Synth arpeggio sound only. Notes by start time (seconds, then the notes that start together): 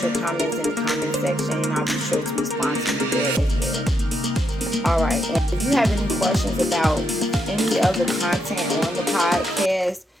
0.02 A#3
0.15 A#3
0.27 A#4
0.39 D4
0.52 A#3
0.64 A#3
0.77 A#3
0.89 A#3
1.02 A#4
1.14 D4
1.26 A#3
1.39 A#3
1.51 A#3
1.64 A#3
1.76 A#4
1.88 C4
2.01 A#3
2.13 A#3
2.26 A#3
2.38 A#3
2.50 A#4
2.63 C4
2.75 A#3
2.87 A#3
3.00 A#3
3.12 A#3
3.25 A#4
3.37 A#3
3.50 A#3
3.62 A#3
3.74 A#4
3.87 C4
3.99 A#3
4.11 A#3
4.24 A#3
4.36 A#3
4.49 A#4
4.61 C4
4.73 A#3
4.86 A#3
4.98 A#3
5.10 A#3
5.23 A#4
5.35 D#4
5.48 A#3
5.60 A#3
5.73 A#3
5.85 A#3
5.97 A#4
6.10 D#4
6.22 A#3
6.34 A#3
6.47 A#3
6.59 A#3
6.72 A#4
6.84 D#4
6.97 A#3
7.09 A#3
7.22 A#3
7.46 A#4
7.58 D4
7.71 A#3
7.83 A#3
7.96 A#3
8.08 A#3
8.21 A#4
8.33 A#3
8.45 A#4
8.58 D4
8.70 A#3
8.82 A#3
8.95 A#3
9.07 A#3
9.20 A#4
9.32 A#3
9.44 A#4
9.57 D4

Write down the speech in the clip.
your comments in the comment section and i'll be sure to respond to you there as well. All right and if you have any questions about any of the content on the podcast